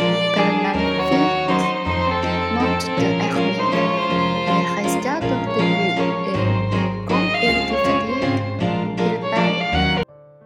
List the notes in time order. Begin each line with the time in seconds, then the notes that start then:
Already playing: A#1 D5
0.00 G#3 D4 F4 A#4
0.36 F3 G#3 D4 F4 G#4 A#4
0.73 D#2 D#3 F#3 C#4 D#4 A#4
0.98 F#4 C#5
1.12 D#3 F#3 C#4 D#4 A#4
1.48 D#3 F#3 C#4 D#4 A#4 C5
1.85 F2 F3 C4 D#4 A4 C5
2.07 C4 A4
2.22 F3 C4 D#4 A4
2.59 F3 C4 D#4 A4
2.64 A4
2.83 C4 A4
2.97 A#1 F3 G#3 C#4 F4 A#4
3.19 C4 G#4
3.34 F3 G#3 C#4 F4 A#4
3.58 D#4 C5
3.72 F3 G#3 C#4 F4 A#4 C#5
3.97 F4 C5
4.09 F1 F3 G#3 C#4 F4 A#4
4.46 F3 G#3 C#4 F4 A#4
4.83 F3 G#3 C#4 F4 A#4
5.21 A#1 F3 G#3 C#4 F4 A#4
5.47 C#5
5.58 F3 G#3 C#4 F4 A#4 F5
5.96 F3 G#3 C#4 F4 A#4 C#5
6.34 G#1 D#3 F#3 C4 D#4 G#4 C5
6.71 D#3 F#3 C4 D#4 G#4
7.09 D#3 F#3 C4 D#4 G#4 D#5
7.34 F5
7.46 C#2 C#3 G#3 C4 F4 G#4
7.73 C#5
7.84 F#1 C#3 G#3 C4 F4 G#4
8.10 C5
8.22 G#1 C#3 G#3 C4 F4 G#4
8.59 A#1 F3 G#3 D4 F4 A#4
8.97 F3 G#3 D4 F4 A#4
9.23 C#5
9.35 F3 G#3 D4 F4 A#4 D5
9.60 F5
9.72 D#2 D#3 F#3 C#4 D#4 A#4 F#5
9.97 A#4